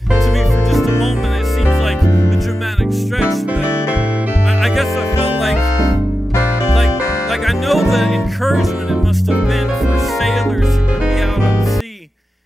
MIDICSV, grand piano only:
0, 0, Header, 1, 2, 480
1, 0, Start_track
1, 0, Tempo, 389358
1, 95, Time_signature, 4, 2, 24, 8
1, 14553, End_track
2, 0, Start_track
2, 0, Title_t, "Grand piano"
2, 0, Program_c, 0, 0
2, 878, Note_on_c, 0, 50, 63
2, 885, Note_on_c, 0, 57, 59
2, 888, Note_on_c, 0, 58, 62
2, 890, Note_on_c, 0, 60, 67
2, 892, Note_on_c, 0, 65, 74
2, 1496, Note_off_c, 0, 50, 0
2, 1499, Note_off_c, 0, 57, 0
2, 1501, Note_off_c, 0, 58, 0
2, 1502, Note_off_c, 0, 60, 0
2, 1503, Note_off_c, 0, 65, 0
2, 2486, Note_on_c, 0, 53, 46
2, 2488, Note_on_c, 0, 57, 46
2, 2493, Note_on_c, 0, 60, 45
2, 2495, Note_on_c, 0, 62, 48
2, 2495, Note_on_c, 0, 64, 53
2, 2773, Note_off_c, 0, 53, 0
2, 2774, Note_off_c, 0, 57, 0
2, 2776, Note_off_c, 0, 60, 0
2, 2777, Note_off_c, 0, 62, 0
2, 2777, Note_off_c, 0, 64, 0
2, 3446, Note_on_c, 0, 55, 51
2, 3449, Note_on_c, 0, 57, 46
2, 3454, Note_on_c, 0, 59, 47
2, 3458, Note_on_c, 0, 62, 45
2, 3459, Note_on_c, 0, 67, 59
2, 3733, Note_off_c, 0, 55, 0
2, 3734, Note_off_c, 0, 57, 0
2, 3736, Note_off_c, 0, 59, 0
2, 3739, Note_off_c, 0, 62, 0
2, 3739, Note_off_c, 0, 67, 0
2, 3922, Note_on_c, 0, 55, 57
2, 3926, Note_on_c, 0, 57, 56
2, 3928, Note_on_c, 0, 60, 58
2, 3935, Note_on_c, 0, 62, 57
2, 3940, Note_on_c, 0, 64, 73
2, 5268, Note_off_c, 0, 55, 0
2, 5270, Note_off_c, 0, 57, 0
2, 5271, Note_off_c, 0, 60, 0
2, 5274, Note_off_c, 0, 62, 0
2, 5277, Note_off_c, 0, 64, 0
2, 7132, Note_on_c, 0, 55, 63
2, 7133, Note_on_c, 0, 57, 57
2, 7142, Note_on_c, 0, 62, 63
2, 7143, Note_on_c, 0, 60, 57
2, 7146, Note_on_c, 0, 63, 67
2, 7742, Note_off_c, 0, 55, 0
2, 7742, Note_off_c, 0, 57, 0
2, 7747, Note_off_c, 0, 60, 0
2, 7747, Note_off_c, 0, 62, 0
2, 7749, Note_off_c, 0, 63, 0
2, 9530, Note_on_c, 0, 55, 77
2, 9533, Note_on_c, 0, 70, 64
2, 9535, Note_on_c, 0, 53, 56
2, 9541, Note_on_c, 0, 61, 57
2, 9542, Note_on_c, 0, 64, 75
2, 10141, Note_off_c, 0, 55, 0
2, 10142, Note_off_c, 0, 70, 0
2, 10143, Note_off_c, 0, 53, 0
2, 10146, Note_off_c, 0, 61, 0
2, 10147, Note_off_c, 0, 64, 0
2, 10480, Note_on_c, 0, 54, 66
2, 10486, Note_on_c, 0, 57, 65
2, 10488, Note_on_c, 0, 60, 56
2, 10490, Note_on_c, 0, 63, 57
2, 10494, Note_on_c, 0, 65, 73
2, 10632, Note_off_c, 0, 54, 0
2, 10635, Note_off_c, 0, 57, 0
2, 10637, Note_off_c, 0, 60, 0
2, 10637, Note_off_c, 0, 63, 0
2, 10639, Note_off_c, 0, 65, 0
2, 10961, Note_on_c, 0, 57, 49
2, 10962, Note_on_c, 0, 54, 60
2, 10963, Note_on_c, 0, 60, 52
2, 10970, Note_on_c, 0, 63, 57
2, 10974, Note_on_c, 0, 65, 54
2, 11113, Note_off_c, 0, 57, 0
2, 11114, Note_off_c, 0, 54, 0
2, 11114, Note_off_c, 0, 60, 0
2, 11117, Note_off_c, 0, 63, 0
2, 11119, Note_off_c, 0, 65, 0
2, 11437, Note_on_c, 0, 56, 65
2, 11442, Note_on_c, 0, 60, 57
2, 11444, Note_on_c, 0, 58, 61
2, 11449, Note_on_c, 0, 61, 55
2, 11454, Note_on_c, 0, 63, 68
2, 11591, Note_off_c, 0, 56, 0
2, 11594, Note_off_c, 0, 60, 0
2, 11595, Note_off_c, 0, 58, 0
2, 11597, Note_off_c, 0, 61, 0
2, 11600, Note_off_c, 0, 63, 0
2, 12077, Note_on_c, 0, 56, 59
2, 12084, Note_on_c, 0, 58, 49
2, 12087, Note_on_c, 0, 60, 48
2, 12094, Note_on_c, 0, 61, 43
2, 12096, Note_on_c, 0, 65, 57
2, 12368, Note_off_c, 0, 56, 0
2, 12371, Note_off_c, 0, 58, 0
2, 12373, Note_off_c, 0, 60, 0
2, 12376, Note_off_c, 0, 61, 0
2, 12377, Note_off_c, 0, 65, 0
2, 12879, Note_on_c, 0, 56, 51
2, 12884, Note_on_c, 0, 58, 46
2, 12886, Note_on_c, 0, 60, 51
2, 12887, Note_on_c, 0, 61, 51
2, 12893, Note_on_c, 0, 68, 61
2, 13033, Note_off_c, 0, 56, 0
2, 13035, Note_off_c, 0, 58, 0
2, 13037, Note_off_c, 0, 60, 0
2, 13037, Note_off_c, 0, 61, 0
2, 13040, Note_off_c, 0, 68, 0
2, 14005, Note_on_c, 0, 53, 51
2, 14012, Note_on_c, 0, 56, 47
2, 14014, Note_on_c, 0, 59, 51
2, 14016, Note_on_c, 0, 63, 47
2, 14019, Note_on_c, 0, 67, 61
2, 14293, Note_off_c, 0, 53, 0
2, 14297, Note_off_c, 0, 56, 0
2, 14298, Note_off_c, 0, 59, 0
2, 14299, Note_off_c, 0, 63, 0
2, 14300, Note_off_c, 0, 67, 0
2, 14553, End_track
0, 0, End_of_file